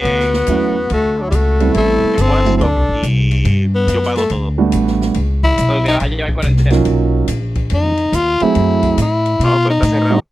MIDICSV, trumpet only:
0, 0, Header, 1, 2, 480
1, 0, Start_track
1, 0, Tempo, 424628
1, 62, Time_signature, 4, 2, 24, 8
1, 11537, End_track
2, 0, Start_track
2, 0, Title_t, "Trumpet"
2, 0, Program_c, 0, 56
2, 0, Note_on_c, 0, 66, 74
2, 987, Note_off_c, 0, 66, 0
2, 1032, Note_on_c, 0, 66, 67
2, 1335, Note_on_c, 0, 62, 65
2, 1352, Note_off_c, 0, 66, 0
2, 1420, Note_off_c, 0, 62, 0
2, 1427, Note_on_c, 0, 64, 51
2, 1498, Note_on_c, 0, 66, 71
2, 1515, Note_off_c, 0, 64, 0
2, 1953, Note_off_c, 0, 66, 0
2, 1960, Note_on_c, 0, 64, 75
2, 2448, Note_on_c, 0, 69, 74
2, 2465, Note_off_c, 0, 64, 0
2, 2885, Note_off_c, 0, 69, 0
2, 2894, Note_on_c, 0, 69, 55
2, 2930, Note_off_c, 0, 69, 0
2, 2930, Note_on_c, 0, 69, 75
2, 3421, Note_off_c, 0, 69, 0
2, 11537, End_track
0, 0, End_of_file